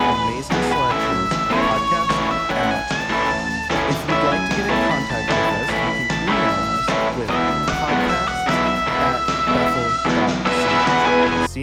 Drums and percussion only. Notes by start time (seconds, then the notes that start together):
0.12 open hi-hat
0.32 open hi-hat
0.52 snare, open hi-hat
0.72 open hi-hat
0.91 kick, open hi-hat
1.11 open hi-hat
1.31 snare, open hi-hat
1.51 open hi-hat
1.71 open hi-hat
1.90 open hi-hat
2.10 snare, open hi-hat
2.31 open hi-hat
2.50 kick, open hi-hat
2.70 open hi-hat
2.90 snare, open hi-hat
3.10 open hi-hat
3.31 open hi-hat
3.50 open hi-hat
3.70 snare
3.90 snare
4.10 kick, open hi-hat
4.31 open hi-hat
4.51 snare, open hi-hat
4.71 open hi-hat
4.91 open hi-hat
5.11 open hi-hat
5.30 snare, open hi-hat
5.50 open hi-hat
5.70 kick, open hi-hat
5.90 open hi-hat
6.10 snare, open hi-hat
6.30 open hi-hat
6.49 open hi-hat
6.69 open hi-hat
6.88 snare, open hi-hat
7.08 open hi-hat
7.28 kick, open hi-hat
7.48 open hi-hat
7.67 snare, open hi-hat
7.88 open hi-hat
8.08 open hi-hat
8.28 open hi-hat
8.49 snare, open hi-hat
8.69 open hi-hat
8.88 kick, open hi-hat
9.08 open hi-hat
9.28 snare, open hi-hat
9.48 open hi-hat
9.68 open hi-hat
9.89 open hi-hat
10.08 snare
10.27 snare
10.47 kick, crash
10.77 snare
10.87 snare, open hi-hat
11.27 kick, open hi-hat